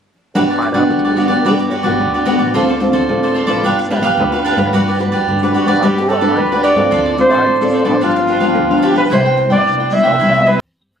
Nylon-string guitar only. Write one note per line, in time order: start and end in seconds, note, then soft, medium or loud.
0.35 0.87 G3 soft
0.35 0.72 B3 soft
0.35 0.72 D4 soft
0.35 0.72 F#4 medium
0.74 1.12 B3 medium
0.74 1.12 D4 medium
0.74 1.12 F#4 medium
0.91 1.42 D3 soft
1.17 1.33 B3 soft
1.17 1.33 D4 soft
1.17 1.34 F#4 medium
1.45 1.97 G3 soft
1.45 1.71 B3 soft
1.45 1.71 D4 soft
1.45 1.71 F#4 soft
1.84 2.22 B3 medium
1.84 2.22 D4 medium
1.84 2.22 F#4 medium
2.00 2.52 D3 soft
2.26 2.49 B3 medium
2.26 2.50 D4 soft
2.26 2.50 F#4 medium
2.55 3.06 D3 soft
2.55 2.71 C4 medium
2.55 2.71 F4 soft
2.55 2.71 A4 soft
2.81 3.04 C4 soft
2.81 3.04 F4 soft
2.81 3.05 A4 soft
3.09 3.61 A2 soft
3.09 3.46 C4 medium
3.09 3.46 F4 soft
3.09 3.46 A4 medium
3.48 3.86 D4 soft
3.48 3.86 F4 medium
3.48 3.86 B4 medium
3.64 4.16 G3 soft
3.91 4.07 D4 soft
3.91 4.07 F4 soft
3.91 4.07 B4 medium
4.19 4.71 D3 soft
4.19 4.55 D4 soft
4.19 4.56 F4 soft
4.19 4.56 B4 soft
4.58 4.95 D4 medium
4.58 4.96 F#4 medium
4.58 4.96 B4 medium
4.74 5.25 G3 soft
4.99 5.26 D4 soft
4.99 5.26 F#4 soft
4.99 5.26 B4 medium
5.28 5.80 D3 soft
5.42 5.65 D4 medium
5.42 5.65 F#4 soft
5.42 5.65 B4 medium
5.67 5.77 D4 soft
5.67 5.78 F#4 soft
5.67 5.78 B4 medium
5.83 6.35 G3 soft
5.83 6.08 D4 soft
5.83 6.09 F#4 soft
5.83 6.09 B4 medium
6.21 6.45 D4 medium
6.21 6.46 F#4 medium
6.21 6.46 B4 medium
6.37 6.89 D3 soft
6.52 6.74 D4 soft
6.52 6.74 F#4 medium
6.52 6.75 B4 medium
6.76 7.14 C4 medium
6.76 7.14 F4 medium
6.76 7.14 A4 medium
6.92 7.44 D3 soft
7.18 7.56 C4 soft
7.18 7.56 F4 soft
7.18 7.56 A4 soft
7.46 7.98 A2 soft
7.61 7.84 C4 medium
7.61 7.84 F4 medium
7.61 7.84 A4 medium
7.85 8.37 F3 soft
7.85 8.37 B3 soft
7.85 8.37 D4 medium
8.02 8.54 G2 soft
8.40 8.64 F3 medium
8.40 8.64 B3 medium
8.40 8.65 D4 medium
8.55 9.08 D3 medium
8.70 9.07 F3 medium
8.70 9.07 B3 medium
8.70 9.07 D4 medium
9.10 9.63 C3 medium
9.10 9.48 G3 medium
9.10 9.48 E4 medium
9.50 9.88 G3 medium
9.50 9.88 B3 medium
9.50 9.88 E4 medium
9.66 10.18 G2 soft
9.92 10.16 G3 soft
9.92 10.16 B3 soft
9.92 10.16 E4 medium
10.21 10.60 C3 medium
10.21 10.37 G3 medium
10.21 10.37 B3 medium
10.21 10.38 E4 medium
10.47 10.60 G3 soft
10.47 10.60 B3 soft
10.47 10.60 E4 medium